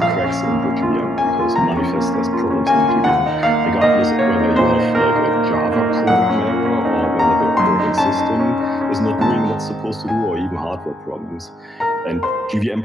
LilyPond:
\new Staff \with { instrumentName = "Upright piano" } { \time 4/4 \key bes \minor \tempo 4 = 78 << { f''4. aes''8 bes''4. aes''8 | ges''8 f''8 ees''8 des''8 c''8 bes'4 r8 | \key aes \mixolydian ges''4. bes''8 c'''8 a''4. | a''4 aes''2 <bes' bes''>8 <c'' c'''>8 | } \\ { bes,,16 des'16 bes16 des'16 f'16 des'16 bes16 f'16 f,16 des'16 bes16 des'16 f'16 des'16 bes16 f'16 | ees,16 ees'16 bes16 ees'16 bes16 ees'16 bes16 ees'16 bes,16 ees'16 bes16 ees'16 bes16 ees'16 bes16 ees'16 | ges,16 des'16 bes16 des'16 ees'16 des'16 bes16 ees'16 ges,16 ees'16 des'16 ees'16 des'16 ees'16 des'16 ees'16 | <aes, ees c' ees'>1 | } >> }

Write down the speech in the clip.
cracks in the JVM because manifest as problems in the JVM, regardless whether you have like a Java program error or whether the operating system is not doing what's supposed to do or even hardware problems. And JVM